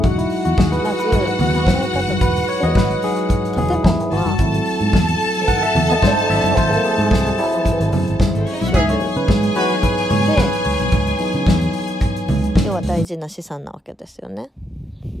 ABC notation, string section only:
X:1
M:4/4
L:1/16
Q:1/4=110
K:E
V:1 name="String section"
[Ff]16- | [Ff]12 z2 [Aa]2- | [Aa]16- | [Aa]12 z [A,A]/2 [^B,^B]/2 [Cc]/2 [Dd]/2 [Ee]/2 [Ff]/2 |
[Gg]16- | [Gg]12- [Gg]2 z2 |]